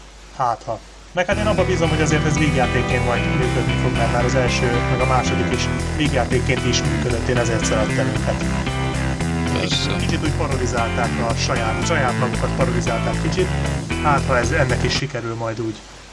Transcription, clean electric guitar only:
1.32 2.64 E2 medium
1.58 2.90 B2 medium
1.84 3.16 E3 medium
2.10 2.63 G3 medium
2.37 2.89 B3 medium
2.63 4.21 G3 medium
2.90 3.43 B3 medium
3.16 3.69 E3 medium
3.43 4.74 C3 medium
3.69 3.94 E3 medium
3.95 5.26 E3 medium
4.21 4.73 G3 soft
4.48 4.99 C4 medium
4.74 5.53 G3 medium
5.00 5.53 C4 medium
5.27 5.52 E3 medium
5.52 5.77 E2 medium
5.52 5.77 B2 medium
5.52 5.78 E3 medium
5.79 6.03 E2 soft
5.79 6.03 B2 medium
6.05 6.29 E2 medium
6.05 6.29 B2 medium
6.31 6.55 E2 medium
6.31 6.55 B2 medium
6.57 6.82 E2 medium
6.57 6.82 B2 medium
6.57 6.83 E3 medium
6.83 7.07 E2 soft
6.83 7.08 B2 medium
7.10 7.34 E2 medium
7.10 7.34 B2 medium
7.36 7.61 E2 medium
7.36 7.61 B2 medium
7.36 7.61 E3 medium
7.62 7.87 C3 medium
7.62 7.88 E3 medium
7.62 7.88 G3 medium
7.89 8.13 C3 medium
7.89 8.13 E3 medium
8.15 8.39 C3 medium
8.15 8.39 E3 medium
8.41 8.65 C3 soft
8.41 8.65 E3 medium
8.67 8.92 C3 medium
8.67 8.92 E3 medium
8.67 8.92 G3 medium
8.94 9.17 C3 medium
8.94 9.18 E3 medium
9.20 9.44 C3 medium
9.20 9.44 E3 medium
9.46 9.70 C3 soft
9.46 9.70 E3 medium
9.72 9.97 F2 medium
9.72 9.97 C3 medium
9.72 9.98 F3 medium
9.98 10.22 F2 medium
9.98 10.22 C3 medium
10.25 10.49 F2 medium
10.25 10.49 C3 medium
10.52 10.75 F2 medium
10.52 10.75 C3 medium
10.78 11.02 F2 medium
10.78 11.03 C3 medium
10.78 11.03 F3 medium
11.05 11.28 F2 medium
11.05 11.28 C3 medium
11.30 11.53 F2 medium
11.30 11.54 C3 medium
11.56 11.81 F2 medium
11.56 11.81 C3 medium
11.56 11.81 F3 medium
11.82 12.07 A2 medium
11.82 12.07 E3 medium
11.82 12.07 A3 medium
12.08 12.32 A2 soft
12.08 12.32 E3 medium
12.33 12.57 A2 medium
12.33 12.58 E3 medium
12.61 12.84 A2 soft
12.61 12.84 E3 medium
12.87 13.11 A2 medium
12.87 13.12 E3 medium
12.87 13.12 A3 medium
13.12 13.36 A2 medium
13.12 13.36 E3 medium
13.39 13.62 A2 medium
13.39 13.62 E3 medium
13.65 13.88 A2 medium
13.65 13.89 E3 medium
13.90 14.15 E2 medium
13.90 14.16 B2 medium
13.90 14.16 E3 medium
14.17 14.40 E2 medium
14.17 14.41 B2 medium
14.43 14.66 E2 medium
14.43 14.66 B2 medium
14.70 14.93 E2 soft
14.70 14.93 B2 medium
14.95 15.00 E2 medium
14.95 15.00 B2 medium
14.95 15.00 E3 medium

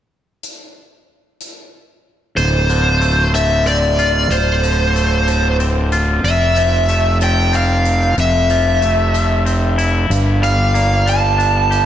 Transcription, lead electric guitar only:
2.37 3.34 C5 medium
3.35 3.67 E5 medium
3.67 4.33 D5 medium
4.32 5.56 C5 medium
6.25 7.17 E5 medium
7.24 7.55 G5 medium
7.56 8.15 F5 medium
8.20 9.44 E5 medium
10.43 11.09 F5 medium
11.09 11.85 A5 medium

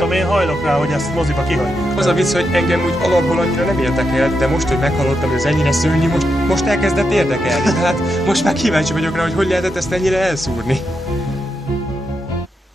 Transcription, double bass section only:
0.00 0.47 E2 medium
0.54 1.08 E2 medium
1.17 1.70 C#2 medium
1.77 2.31 C#2 medium
2.39 2.93 F2 medium
3.01 3.55 F2 medium
3.62 4.17 C2 medium
4.24 4.79 C2 medium
4.87 5.42 E2 medium
5.49 6.03 E2 medium
6.10 6.65 C#2 medium
6.72 7.26 C#2 medium
7.34 7.88 F2 medium
7.97 8.51 F2 medium
8.58 9.13 E2 medium
9.21 9.76 E2 medium
9.85 9.93 E1 soft
10.05 10.13 E1 soft
10.46 10.54 E1 soft
10.67 10.75 E1 soft
10.87 10.95 E1 soft
11.07 11.15 C#2 soft
11.27 11.35 C#2 soft
11.67 11.75 C#2 medium
11.87 11.95 C#2 soft
12.09 12.17 C#2 soft
12.29 12.37 F1 medium

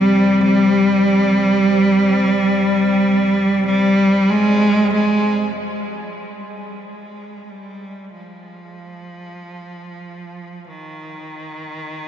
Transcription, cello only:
0.00 3.66 G3 medium
3.66 4.32 G3 loud
4.30 4.93 G#3 loud
4.93 5.54 G#3 loud
5.55 6.25 F3 medium
6.24 6.86 G3 medium
6.85 7.52 G#3 medium
7.50 8.13 G3 medium
8.13 10.70 F3 medium
10.69 12.07 D#3 medium

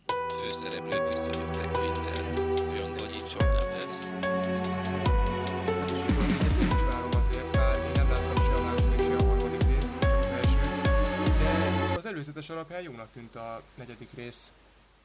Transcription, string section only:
0.09 3.37 E2 medium
0.09 3.37 E3 medium
0.09 3.37 B3 medium
0.09 3.37 G4 medium
3.40 6.68 F#2 medium
3.40 6.68 C#3 medium
3.40 6.68 A3 medium
3.40 6.68 F#4 medium
6.71 9.99 E2 medium
6.71 9.99 E3 medium
6.71 9.99 B3 medium
6.71 9.99 G4 medium
10.02 11.96 F#2 medium
10.02 11.96 F#3 medium
10.02 11.96 C#4 medium
10.02 11.96 A4 medium

